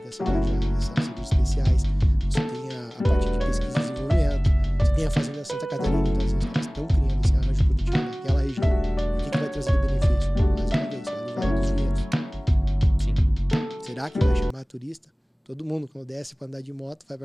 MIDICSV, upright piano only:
0, 0, Header, 1, 2, 480
1, 0, Start_track
1, 0, Tempo, 697674
1, 182, Time_signature, 4, 2, 24, 8
1, 9979, End_track
2, 0, Start_track
2, 0, Title_t, "Upright piano"
2, 0, Program_c, 0, 0
2, 0, Note_on_c, 0, 69, 93
2, 134, Note_on_c, 0, 67, 54
2, 152, Note_off_c, 0, 69, 0
2, 178, Note_off_c, 0, 67, 0
2, 180, Note_on_c, 0, 66, 79
2, 633, Note_off_c, 0, 66, 0
2, 1617, Note_on_c, 0, 69, 87
2, 2097, Note_on_c, 0, 71, 98
2, 2114, Note_off_c, 0, 69, 0
2, 2341, Note_on_c, 0, 73, 91
2, 2346, Note_off_c, 0, 71, 0
2, 2564, Note_off_c, 0, 73, 0
2, 2579, Note_on_c, 0, 74, 90
2, 2820, Note_on_c, 0, 76, 111
2, 2827, Note_off_c, 0, 74, 0
2, 3300, Note_on_c, 0, 74, 94
2, 3315, Note_off_c, 0, 76, 0
2, 3753, Note_off_c, 0, 74, 0
2, 3781, Note_on_c, 0, 71, 93
2, 4004, Note_off_c, 0, 71, 0
2, 4019, Note_on_c, 0, 69, 80
2, 4953, Note_off_c, 0, 69, 0
2, 5416, Note_on_c, 0, 65, 66
2, 5458, Note_on_c, 0, 66, 85
2, 5459, Note_off_c, 0, 65, 0
2, 5912, Note_off_c, 0, 66, 0
2, 5933, Note_on_c, 0, 76, 108
2, 6160, Note_off_c, 0, 76, 0
2, 6173, Note_on_c, 0, 74, 92
2, 6414, Note_on_c, 0, 73, 88
2, 6425, Note_off_c, 0, 74, 0
2, 6640, Note_off_c, 0, 73, 0
2, 6650, Note_on_c, 0, 73, 102
2, 6892, Note_on_c, 0, 74, 103
2, 6903, Note_off_c, 0, 73, 0
2, 7374, Note_on_c, 0, 76, 99
2, 7391, Note_off_c, 0, 74, 0
2, 7615, Note_on_c, 0, 74, 100
2, 7625, Note_off_c, 0, 76, 0
2, 7856, Note_on_c, 0, 73, 85
2, 7865, Note_off_c, 0, 74, 0
2, 8311, Note_off_c, 0, 73, 0
2, 9296, Note_on_c, 0, 69, 83
2, 9777, Note_on_c, 0, 71, 93
2, 9793, Note_off_c, 0, 69, 0
2, 9979, Note_off_c, 0, 71, 0
2, 9979, End_track
0, 0, End_of_file